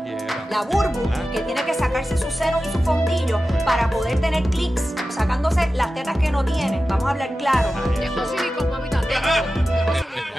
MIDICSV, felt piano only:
0, 0, Header, 1, 2, 480
1, 0, Start_track
1, 0, Tempo, 425532
1, 819, Time_signature, 4, 2, 24, 8
1, 11304, End_track
2, 0, Start_track
2, 0, Title_t, "Felt piano"
2, 0, Program_c, 0, 0
2, 0, Control_c, 0, 64, 127
2, 0, Note_on_c, 0, 52, 90
2, 0, Note_on_c, 0, 55, 74
2, 0, Note_on_c, 0, 60, 72
2, 0, Note_on_c, 0, 64, 93
2, 0, Note_on_c, 0, 76, 86
2, 98, Note_off_c, 0, 64, 0
2, 98, Note_on_c, 0, 64, 77
2, 338, Note_off_c, 0, 55, 0
2, 579, Note_off_c, 0, 60, 0
2, 818, Note_off_c, 0, 64, 0
2, 819, Note_off_c, 0, 76, 0
2, 820, Note_off_c, 0, 52, 0
2, 820, Note_on_c, 0, 52, 90
2, 835, Control_c, 0, 64, 0
2, 1058, Note_on_c, 0, 55, 80
2, 1064, Control_c, 0, 64, 127
2, 1298, Note_on_c, 0, 59, 72
2, 1540, Note_on_c, 0, 64, 98
2, 1778, Note_on_c, 0, 76, 85
2, 2001, Note_off_c, 0, 64, 0
2, 2018, Note_on_c, 0, 64, 81
2, 2019, Note_off_c, 0, 52, 0
2, 2258, Note_off_c, 0, 55, 0
2, 2498, Note_off_c, 0, 59, 0
2, 2739, Note_on_c, 0, 52, 86
2, 2978, Note_off_c, 0, 76, 0
2, 2979, Note_on_c, 0, 55, 78
2, 3218, Note_off_c, 0, 64, 0
2, 3223, Note_on_c, 0, 59, 78
2, 3462, Note_on_c, 0, 64, 92
2, 3700, Note_on_c, 0, 76, 92
2, 3924, Note_off_c, 0, 64, 0
2, 3939, Note_off_c, 0, 52, 0
2, 3941, Note_on_c, 0, 64, 78
2, 4179, Note_off_c, 0, 55, 0
2, 4421, Note_off_c, 0, 59, 0
2, 4658, Note_on_c, 0, 50, 90
2, 4660, Note_off_c, 0, 64, 0
2, 4660, Note_off_c, 0, 76, 0
2, 4671, Control_c, 0, 64, 0
2, 4880, Control_c, 0, 64, 127
2, 4899, Note_on_c, 0, 54, 82
2, 5140, Note_on_c, 0, 59, 77
2, 5380, Note_on_c, 0, 62, 101
2, 5620, Note_on_c, 0, 74, 88
2, 5844, Note_off_c, 0, 62, 0
2, 5858, Note_off_c, 0, 50, 0
2, 5861, Note_on_c, 0, 62, 76
2, 6099, Note_off_c, 0, 54, 0
2, 6339, Note_off_c, 0, 59, 0
2, 6579, Note_off_c, 0, 74, 0
2, 6579, Note_on_c, 0, 52, 89
2, 6580, Note_off_c, 0, 62, 0
2, 6595, Control_c, 0, 64, 0
2, 6801, Control_c, 0, 64, 127
2, 6820, Note_on_c, 0, 55, 75
2, 7059, Note_on_c, 0, 60, 70
2, 7300, Note_on_c, 0, 64, 91
2, 7539, Note_on_c, 0, 76, 84
2, 7762, Note_off_c, 0, 64, 0
2, 7779, Note_off_c, 0, 52, 0
2, 7779, Note_on_c, 0, 64, 75
2, 8019, Note_off_c, 0, 55, 0
2, 8259, Note_off_c, 0, 60, 0
2, 8499, Note_off_c, 0, 64, 0
2, 8499, Note_off_c, 0, 76, 0
2, 8501, Note_on_c, 0, 52, 92
2, 8513, Control_c, 0, 64, 0
2, 8688, Control_c, 0, 64, 127
2, 8739, Note_on_c, 0, 55, 85
2, 8978, Note_on_c, 0, 59, 72
2, 9219, Note_on_c, 0, 64, 99
2, 9460, Note_on_c, 0, 76, 85
2, 9681, Note_off_c, 0, 64, 0
2, 9698, Note_on_c, 0, 64, 84
2, 9700, Note_off_c, 0, 52, 0
2, 9939, Note_off_c, 0, 55, 0
2, 10178, Note_off_c, 0, 59, 0
2, 10421, Note_on_c, 0, 52, 91
2, 10659, Note_off_c, 0, 76, 0
2, 10659, Note_on_c, 0, 55, 80
2, 10898, Note_off_c, 0, 64, 0
2, 10900, Note_on_c, 0, 59, 81
2, 11141, Note_on_c, 0, 64, 94
2, 11304, Note_off_c, 0, 52, 0
2, 11304, Note_off_c, 0, 55, 0
2, 11304, Note_off_c, 0, 59, 0
2, 11304, Note_off_c, 0, 64, 0
2, 11304, End_track
0, 0, End_of_file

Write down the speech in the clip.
quieta. La burbu, Ah. que tiene que sacarse sus senos y su fondillo para poder tener clics, sacándose las tetas que no tiene. Vamos a hablar claro. Tengo silicón, mamita, tengo. Tengo silicón.